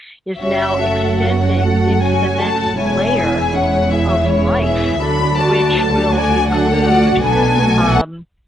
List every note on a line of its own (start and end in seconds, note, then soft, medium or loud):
0.38 2.73 F#1 soft
0.38 2.74 F#2 soft
0.38 0.78 F#3 soft
0.38 0.78 C#4 soft
0.38 0.78 F#4 soft
0.38 0.78 C#5 soft
0.38 1.18 E5 medium
0.81 1.22 A3 soft
0.81 1.22 F#4 soft
0.81 1.22 A4 soft
0.81 1.22 F#5 soft
1.22 1.63 F#3 soft
1.22 1.63 C#4 soft
1.22 1.63 F#4 soft
1.22 1.62 C#5 soft
1.22 2.01 F#5 medium
1.62 2.02 A3 soft
1.62 2.02 F#4 soft
1.62 2.02 A4 soft
1.62 2.01 F#5 soft
2.01 2.37 F#3 soft
2.01 2.37 C#4 soft
2.01 2.37 F#4 soft
2.01 2.37 C#5 soft
2.01 2.40 G#5 medium
2.39 2.77 A3 soft
2.39 2.77 F#4 soft
2.39 2.78 A4 soft
2.39 2.78 F#5 soft
2.39 2.77 A5 medium
2.78 4.97 E1 soft
2.78 4.97 E2 soft
2.78 3.13 G#3 soft
2.78 3.13 C#4 soft
2.78 3.14 E4 soft
2.78 3.13 C#5 soft
2.78 3.53 G#5 medium
3.16 3.54 E3 soft
3.16 3.54 E4 soft
3.16 3.54 G#4 soft
3.16 3.54 E5 soft
3.54 3.91 G#3 soft
3.54 3.91 C#4 soft
3.54 3.91 E4 soft
3.54 3.91 C#5 soft
3.54 3.91 F#5 medium
3.90 4.28 E3 soft
3.90 4.28 E4 soft
3.90 4.27 G#4 soft
3.90 4.27 E5 soft
3.90 4.28 E5 medium
4.26 4.62 G#3 soft
4.26 4.62 C#4 soft
4.26 4.61 E4 soft
4.26 4.61 C#5 soft
4.26 4.64 C#5 medium
4.63 5.01 E3 soft
4.63 5.02 E4 soft
4.63 5.00 G#4 soft
4.63 5.00 E5 soft
4.63 5.00 E5 medium
5.01 7.18 D2 medium
5.01 7.19 D2 medium
5.01 5.36 F#3 soft
5.01 5.36 D4 soft
5.01 5.36 A4 soft
5.01 5.38 B5 medium
5.38 5.76 A3 soft
5.38 5.76 F#4 soft
5.38 5.76 D5 soft
5.38 6.13 A5 medium
5.75 6.13 F#3 soft
5.75 6.13 D4 soft
5.75 6.12 A4 soft
6.12 6.50 A3 soft
6.12 6.49 F#4 soft
6.12 6.50 F#4 soft
6.12 6.49 D5 soft
6.12 6.50 G#5 medium
6.49 6.84 F#3 soft
6.49 6.83 D4 soft
6.49 6.83 A4 soft
6.49 7.21 F#5 medium
6.85 7.23 A3 soft
6.85 7.22 F#4 soft
6.85 7.23 F#4 soft
6.85 7.22 D5 soft
7.22 8.01 B1 medium
7.22 8.01 B2 medium
7.22 7.57 B3 medium
7.22 7.57 D4 soft
7.22 7.56 A4 medium
7.22 7.56 B4 soft
7.22 7.94 G#5 medium
7.59 7.96 A3 soft
7.59 7.95 B3 soft
7.59 7.95 F#4 soft
7.59 7.93 A4 soft
7.94 8.01 B3 medium
7.94 8.01 D4 medium
7.94 8.01 A4 soft
7.94 8.01 B4 soft
7.94 8.01 F#5 medium